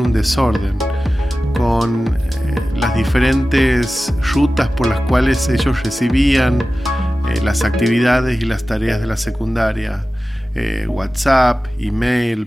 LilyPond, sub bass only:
\new Staff \with { instrumentName = "Sub bass" } { \clef bass \time 4/4 \key gis \minor \tempo 4 = 119 cis,4. cis,2 r8 | cis,4. cis,2 r8 | cis,4. cis,2 r8 | cis,4. cis,2 r8 |
gis,,1~ | gis,,1 | }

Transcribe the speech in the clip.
un desorden, con eh, las diferentes rutas por las cuales ellos recibían eh, las actividades y las tareas de la secundaria, eh, WhatsApp, email,